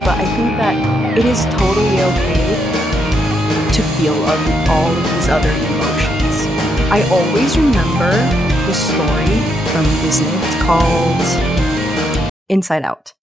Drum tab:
CC |--------|xxxxxxxx|xxxxxxxx|xxxxxxxx|
SD |oo------|--o---o-|--o---o-|--o---o-|
T1 |---o----|--------|--------|--------|
T2 |----o---|--------|--------|--------|
FT |------oo|--------|--------|--------|
BD |o-------|o--oo--o|o--o---o|o--oo--o|

CC |xxxxxxxx|xxxxxxxx|xxxxxxxx|xxxxxxxx|
SD |--o---o-|--o---o-|--o---o-|--o---o-|
T1 |--------|--------|--------|--------|
T2 |--------|--------|--------|--------|
FT |--------|--------|--------|--------|
BD |o--o---o|o--oo--o|o--o---o|o--oo--o|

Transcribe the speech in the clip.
But I think that it is totally okay to feel of the all of these other emotions. I always remember the story from Disney. It's called Inside Out.